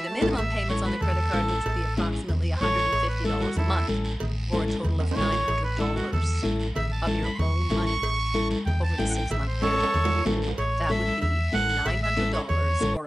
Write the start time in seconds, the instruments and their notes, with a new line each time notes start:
0.07 trombone A3, accordion A5
0.21 fingered electric bass A1, nylon-string guitar C#4 E4 A4, high conga, high timbale, long guiro
0.32 accordion D#5
0.37 fingered electric bass A1, accordion E5, cowbell, long guiro
0.69 nylon-string guitar C#4 E4 A4, accordion C#5, high conga, short guiro
0.85 accordion B4, high conga, short guiro
1.00 fingered electric bass E2, accordion A4, cowbell, low conga, long guiro
1.32 fingered electric bass A1, nylon-string guitar C#4 E4 A4, high conga, low timbale, short guiro
1.48 short guiro
1.65 fingered electric bass A1, cowbell, long guiro
1.97 nylon-string guitar C#4 E4 G#4, high conga, short guiro
2.12 short guiro
2.29 fingered electric bass E2, cowbell, low conga, long guiro
2.56 fingered electric bass A1, accordion C5
2.61 nylon-string guitar C#4 E4 A4, accordion C#5, high conga, low conga, short guiro
2.78 short guiro
2.93 fingered electric bass A1, cowbell, long guiro
3.08 accordion B4
3.24 nylon-string guitar C#4 E4 A4, accordion A4, high conga, short guiro
3.40 accordion F#4, high conga, short guiro
3.56 fingered electric bass E2, accordion E4 A4, cowbell, low conga, long guiro
3.88 fingered electric bass A1, nylon-string guitar C#4 E4 A4, high conga, short guiro
4.04 short guiro
4.20 fingered electric bass A1, cowbell, low conga, long guiro
4.53 nylon-string guitar C#4 E4 A4, high conga, short guiro
4.68 high conga, short guiro
4.83 fingered electric bass E2, cowbell, low conga, long guiro
5.00 high timbale
5.11 nylon-string guitar C#4 E4, accordion C5, high timbale
5.16 fingered electric bass A1, nylon-string guitar A4, accordion C#5, high conga, low conga, short guiro
5.22 low timbale
5.32 low timbale, short guiro
5.48 fingered electric bass A1, cowbell, long guiro
5.64 accordion B4
5.78 nylon-string guitar C#4 E4 A4, accordion A4, high conga, short guiro
5.95 accordion F#4, high conga, short guiro
6.12 fingered electric bass E2, accordion A4, cowbell, low conga, long guiro
6.42 fingered electric bass A1, nylon-string guitar C#4 E4 A4, high conga, short guiro
6.59 short guiro
6.75 fingered electric bass A1, accordion E5, cowbell, low conga, long guiro
6.92 accordion A5
7.06 nylon-string guitar C#4 E4 A4, high conga, short guiro
7.23 accordion B5, high conga, short guiro
7.35 fingered electric bass E2, accordion C6, long guiro
7.39 accordion C#6, cowbell, low conga
7.70 fingered electric bass A1, nylon-string guitar C#4 E4 A4, high conga, low conga, low timbale, short guiro
7.86 accordion C#6, short guiro
8.02 fingered electric bass A1, cowbell, long guiro
8.34 nylon-string guitar C#4 E4 A4, high conga, short guiro
8.50 high conga, short guiro
8.66 fingered electric bass E2, accordion G5, cowbell, low conga, long guiro
8.83 accordion A5
8.98 fingered electric bass A1, nylon-string guitar C#4 E4 A4, accordion G5, high conga, low timbale, short guiro
9.10 accordion F#5
9.15 accordion G5, short guiro
9.30 fingered electric bass A1, accordion E5, cowbell, low conga, long guiro
9.47 accordion C5
9.61 nylon-string guitar C#4 E4 A4, accordion A4 C#5, high conga, high timbale, short guiro
9.73 high timbale
9.79 high conga, short guiro
9.83 high timbale
9.94 fingered electric bass E2, cowbell, low conga, long guiro
10.05 low timbale
10.15 low timbale
10.25 fingered electric bass A1, nylon-string guitar C#4 E4 A4, high conga, low conga, low timbale, short guiro
10.37 low timbale
10.42 short guiro
10.48 low timbale
10.58 fingered electric bass A1, accordion C#5, cowbell, long guiro
10.89 nylon-string guitar C#4 E4 A4, accordion E5, high conga, short guiro
11.06 high conga, short guiro
11.21 fingered electric bass E2, accordion E5, cowbell, low conga, long guiro
11.52 fingered electric bass A1, nylon-string guitar C#4 E4 A4, accordion F#5, high conga, low timbale, short guiro
11.69 short guiro
11.85 fingered electric bass A1, accordion E5, cowbell, low conga, long guiro
12.03 accordion E5
12.16 nylon-string guitar C#4 E4 A4, high conga, short guiro
12.33 accordion C#5, short guiro
12.48 fingered electric bass E2, accordion C#5, cowbell, low conga, long guiro
12.80 fingered electric bass A1, nylon-string guitar C#4 E4 A4, high conga, low conga, low timbale, short guiro